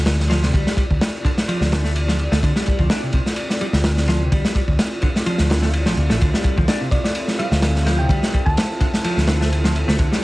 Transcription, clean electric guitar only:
0.30 F3
0.43 C3
0.54 G3
0.77 G3
1.25 D3
1.48 F3
1.72 D3
1.84 A3
2.08 F3
2.32 A3
2.43 D3
2.56 G3
2.79 F3
2.90 D4
3.03 C3
3.14 C3
3.61 G3
4.08 F3
4.21 C3
4.32 G3
4.55 G3
5.03 D3
5.26 F3
5.50 D3
5.62 A3
5.86 F3
6.10 A3
6.21 D3
6.33 G3
6.57 F3
6.68 D4
6.81 C3
6.92 C3
7.39 G3
7.86 F3
7.99 C3
8.10 G3
8.33 G3
8.80 D3
9.04 F3
9.28 D3
9.41 A3
9.64 F3
9.88 A3
9.99 D3
10.12 G3

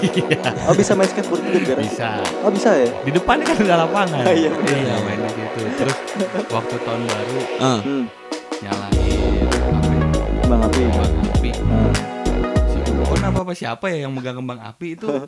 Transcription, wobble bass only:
Already playing: D#2
0.32 D#2
0.74 F#1
1.04 G#1
1.65 G#1
1.95 G#1
2.14 F#1
2.44 G#1
2.86 G#1
3.35 D#2
3.77 C#2
4.07 G#1
4.38 G#1
4.56 D#2
5.17 D#2
5.59 F#1
5.89 G#1
6.50 G#1
6.80 G#1
6.98 F#1
7.29 G#1
8.92 G#1
9.41 B1
10.13 G#1
10.63 D#2
11.23 G#1
12.26 F#1
12.75 C#2

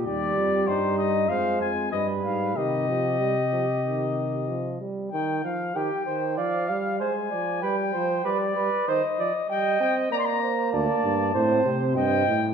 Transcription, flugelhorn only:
0.07 G4
0.68 D#4
1.29 C5
1.92 B4
2.56 G4
5.75 G4
6.06 C5
6.37 D5
6.68 F5
7.00 C5
7.31 D5
7.62 B4
7.93 C5
8.24 B4
8.56 B4
8.88 C5
9.19 D5
9.50 D#5
10.12 D5
10.43 C5
10.73 D5
11.35 C5
11.96 D#5

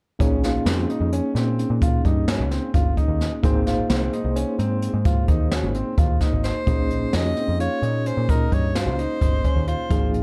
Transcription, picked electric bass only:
0.20 A#1
0.66 F2
1.00 F2
1.35 A#2
1.70 A#2
2.05 G2
2.39 C#2
2.74 G1
3.08 D#2
3.43 G#1
3.90 C2
4.24 C2
4.59 G#2
4.94 G#2
5.28 D#2
5.63 G#1
5.98 D#2
6.33 G#1
6.67 A#1
7.14 F2
7.48 F2
7.82 A#2
8.17 A#2
8.52 G2
8.86 C#2
9.21 G1
9.56 D#2
9.91 G#1

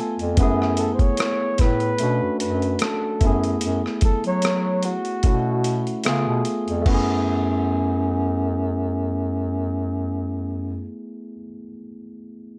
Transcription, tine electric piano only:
Already playing: A3 B3 F4 G#5
0.36 G#3 B3
0.40 A3 E4 G#4
2.00 A3 C#4 D4 F#4
3.20 A3 B3
3.25 E4 G#4
5.24 A3 C#4 E4 F#4
6.05 A3 B3 F4 G#4
6.82 A3
6.86 B3
6.90 E4
6.94 G#4

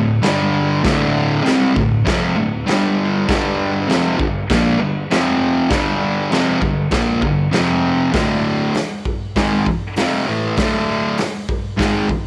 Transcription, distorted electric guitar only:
Already playing: D2 A2
0.22 G2 D3 G3
0.83 D2 A2 D3
1.44 C3 G3 C4
1.74 D2 A2
2.05 F2 C3 F3
2.36 D2 A2
2.66 G2 D3 G3
3.28 G2 D3 G3
3.88 F2 C3 F3
4.18 G2 D3
4.50 A#2 F3 A#3
4.79 G2 D3
5.10 F2 C3 F3
5.70 G2 D3 G3
6.31 F2 C3 F3
6.61 G2 D3
6.91 A#2 F3 A#3
7.22 G2 D3
7.51 F2 C3 F3
8.13 D2 A2 D3
9.36 G#2 D#3 G#3
9.66 muted distorted electric guitar stroke
9.97 F2 C3 F3
10.27 A2 E3 A3
10.58 D2 A2 D3
11.78 G#2 D#3 G#3
12.10 muted distorted electric guitar stroke

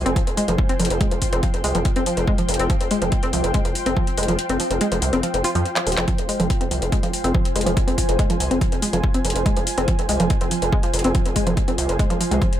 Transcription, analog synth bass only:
0.06 F1
0.27 F1
0.48 F1
0.80 F1
0.90 F1
1.12 F1
1.33 F1
1.54 F1
1.64 C2
1.75 F1
1.96 F1
2.17 F1
2.49 F1
2.59 F1
2.81 F1
3.02 F1
3.23 F1
3.33 C2
3.44 F1
3.65 F1
3.86 F1
4.18 F1
4.28 F1
4.50 F1
4.71 F1
4.92 F1
5.02 C2
5.13 F1
5.34 F1
5.55 F2
5.87 D#1
5.98 F1
6.19 F1
6.40 F1
6.61 F1
6.71 C2
6.82 F1
7.03 F1
7.24 F1
7.56 F1
7.67 F1
7.88 F1
8.09 F1
8.30 F1
8.40 C2
8.51 F1
8.72 F1
8.93 F1
9.25 F1
9.35 F1
9.57 F1
9.78 F1
9.99 F1
10.09 C2
10.20 F1
10.41 F1
10.62 F1
10.94 F1
11.05 F1
11.26 F1
11.47 F1
11.68 F1
11.78 C2
11.89 F1
12.10 F1
12.31 C2

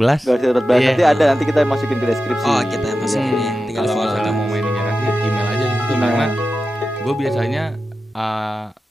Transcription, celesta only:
0.55 E6
0.69 G#5
1.28 A5
1.42 G#5
1.72 G#5
2.30 E6
2.44 G#5
3.03 A5
3.17 G#5
3.46 G#5
3.90 F#5
4.05 E6
4.19 G#5
4.34 E5
4.63 C#6
4.77 B5
4.92 G#5
5.06 E5
5.21 G#5
5.65 F#5
5.79 E6
5.94 G#5
6.09 E5
6.38 C#6
6.53 B5
6.67 G#5
6.82 E5
6.96 G#5
7.25 G#5

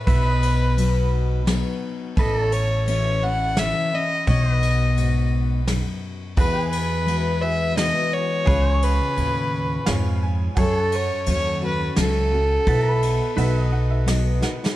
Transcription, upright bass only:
0.07 B1
2.17 A1
4.27 B1
6.37 E2
8.47 C#2
9.17 D#2
9.87 F2
10.57 F#2
11.27 D#2
11.97 C#2
12.67 B1
13.37 B1

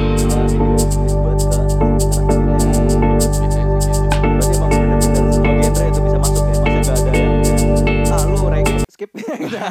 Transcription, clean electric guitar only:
Already playing: A#3 D4 F4 A4
0.60 A#3 D4 F4 A4
1.81 A#3 D4 F4 A4
2.29 A#3 D4 F4 A4
3.02 A#3 D4 F4 A4
4.24 A#3 D4 F4 A4
4.71 A#3 D4 F4 A4
5.45 A#3 D4 F4 A4
6.66 A#3 D4 F4 A4
7.14 A#3 D4 F4 A4
7.87 A#3 D4 F4 A4
8.66 A#3 D4 F4 A4

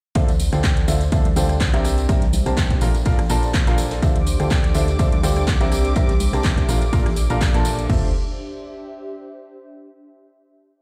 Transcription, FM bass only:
0.15 D2
0.53 D2
0.88 D2
1.12 D2
1.36 D2
1.74 C2
2.09 C2
2.46 C2
2.81 A#1
3.06 A#1
3.30 A#1
3.67 A#1
4.02 D2
4.40 D2
4.75 D2
4.99 D2
5.23 D2
5.61 C2
5.96 C2
6.33 C2
6.68 A#1
6.93 A#1
7.30 A#1
7.54 A#1
7.90 D2

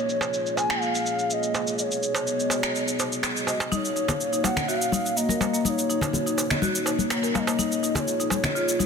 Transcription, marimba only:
3.72 D#4
3.96 D#4
4.33 D#4
4.57 D#5
4.68 F#4
4.93 D#4
5.17 A#3
5.29 A#4
5.41 A#3
5.54 A#3
5.65 D#4
5.89 D#4
6.26 D#4
6.50 D#5
6.62 F#4
6.86 D#4
7.10 A#3
7.23 A#4
7.34 A#3
7.47 A#3
7.59 D#4
7.83 D#4
8.20 D#4
8.44 D#5
8.55 F4
8.79 D#4

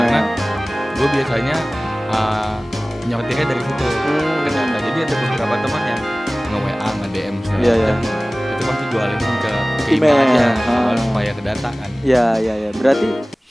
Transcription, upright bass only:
0.08 F2
0.37 G2
0.66 F2
0.96 D#2
1.25 C2
1.54 A#1
1.84 G#1
2.14 G1
2.43 F1
2.73 G#1
3.02 A#1
3.31 C2
3.61 C#2
3.89 D#2
4.20 F2
4.49 G#2
4.67 muted upright bass stroke
4.79 A#2
5.08 C3
5.38 G#2
5.67 F2
5.97 D#2
6.15 muted upright bass stroke
6.27 C#2
6.56 C2
6.74 muted upright bass stroke
6.86 A#1
7.15 G#1
7.44 G1
7.74 F1
8.03 A#1
8.32 G#1
8.61 C#2
8.79 muted upright bass stroke
8.91 C2
9.20 G2
9.49 C2
9.79 D#2
10.08 F2
10.38 G#2
10.55 muted upright bass stroke
10.68 D#2
10.97 C2
11.26 G#1
11.56 C#2
11.85 C2
12.14 E2
12.44 F2
12.74 G2
13.02 G#2

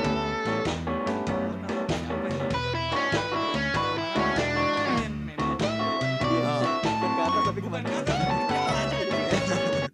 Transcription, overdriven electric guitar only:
Already playing: A4
2.54 B4
2.75 E4
2.96 C#4
3.17 B4
3.36 E4
3.55 C#4
3.76 B4
3.98 E4
4.19 C#4
4.39 D4
5.64 E5
6.24 D5
6.66 E5
6.86 A5
7.29 C#6
8.11 F#5
8.31 A5
8.51 F#5
8.71 E5
8.93 C#5
9.13 E5
9.34 C#5
9.56 C#5

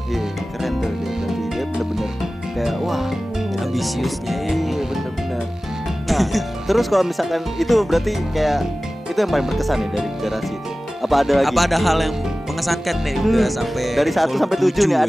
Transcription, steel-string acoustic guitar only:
0.14 E3 G3 C4 E4
0.36 E3 G3 C4 E4
0.60 E3 G3 C4 E4
0.82 F3 A#3 C4 F4
1.28 F3 A#3 C4 F4
1.75 muted steel-string acoustic guitar stroke
1.97 A#3 C4 F4
2.20 F3 A#3 C4 F4
2.43 A#3 C4 F4
2.66 D3 F3 A#3 D4 G4
3.12 F3 A#3 D4 G4
3.58 muted steel-string acoustic guitar stroke
3.81 F3 A#3 D4 G4
4.04 F3 A#3 D4 G4
4.27 F3 A#3 D4 G4
4.49 C3 D#3 A3 C4 F4
4.94 D#3 A3 C4 F4
5.41 muted steel-string acoustic guitar stroke
5.63 D#3 A3 C4 F4
5.87 D#3 A3 C4 F4
6.09 D#3 A3 C4 F4
6.32 D3 A#3 D4 F4
6.77 D3 A#3 D4 F4
7.23 muted steel-string acoustic guitar stroke
7.45 A#3 D4 F4
7.69 D3 A#3 D4 F4
7.91 A#3 D4 F4
8.14 C3 D#3 A3 C4 F4
8.60 D#3 A3 C4 F4
9.06 muted steel-string acoustic guitar stroke
9.28 D#3 A3 C4 F4
9.51 D#3 A3 C4 F4
9.74 D#3 A3 C4 F4
9.97 D3 A#3 D4 F4
10.43 D3 A#3 D4 F4
10.88 muted steel-string acoustic guitar stroke
11.11 A#3 D4 F4
11.33 D3 A#3 D4 F4
11.56 A#3 D4 F4
11.79 C3 D#3 A3 C4 F4
12.24 D#3 A3 C4 F4
12.71 muted steel-string acoustic guitar stroke
12.93 D#3 A3 C4 F4
13.15 D#3 A3 C4 F4
13.38 D#3 A3 C4 F4
13.62 D3 A#3 D4 F4
14.07 D3 A#3 D4 F4
14.52 muted steel-string acoustic guitar stroke
14.75 A#3 D4 F4

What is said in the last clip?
Iya, keren tuh dia. Berarti dia bener-bener kayak wah, Ambisiusnya musiknya. ya. Iya, Mm-mm. bener-bener. Nah, terus kalau misalkan itu berarti kayak itu yang paling berkesan ya dari garasi itu ya. Apa ada lagi? Apa ada hal yang mengesankan nih udah Hmm, sampai dari satu sampai tujuh nih, ada